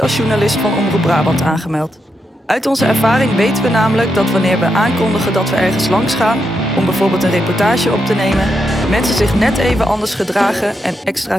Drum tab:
CC |----------------|----------------|----------------|x---------------|
HH |----------------|----------------|----------------|--o-o-o-o-o-o-o-|
SD |----------------|----------------|----------------|----o-------o---|
BD |----------------|----------------|----------------|o--o-o--o-------|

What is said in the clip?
als journalist van Omroep Brabant aangemeld. Uit onze ervaring weten we namelijk dat wanneer we aankondigen dat we ergens langs gaan, om bijvoorbeeld een reportage op te nemen, mensen zich net even anders gedragen en extra